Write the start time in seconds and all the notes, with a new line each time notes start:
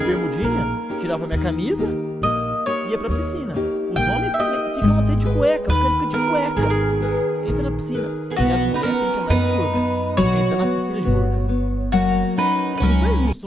Already playing: D#2 A#3 G#4
0.00 C#4 D#4 G5
0.42 A#1 A#3 A#4
0.89 C#4 D#4 G4
1.32 D#2 D#3
1.79 A#3 D#4 G4
2.22 A#1 A#3 D#5
2.66 A#3 D#4 G4 C#5
3.08 D#2 A#3
3.54 A#3 D#4 G4
3.96 A#1 A#3 G5
4.34 E5
4.39 A#3 D#4 G4 D#5
4.82 G#1 G#3
5.25 G#4 B4
5.68 D#2 D#3 B4
6.12 B3 G#4 A#4
6.57 G#1 D#3 G#4
6.63 A#4
6.70 G#4
7.01 G#4 A#4 B4
7.47 A#1 D#3
7.94 G#4 A#4 B4
8.30 B3 G#4
8.36 B1 B3 F#4
8.74 D#4 B4
8.83 B3 C#4 A#4
9.29 F#2 B3 D#4 B4
9.74 B3
10.17 B1 F#3 F#4 C#5
10.62 B3
11.05 G1 B3
11.49 B3
11.92 F#1 F#3 A#3 F#4
12.38 C#4 D#4 B4
12.75 D#4 B4
12.80 C#2 F#3 C#4 A#4
13.24 C#4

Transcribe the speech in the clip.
bermudinha, tirava minha camisa, ia pra piscina. Os homens também ficam até de cueca, os caras ficam de cueca. Entra na piscina. E as mulheres têm que andar de burca. Entra na piscina de burca. Super justo,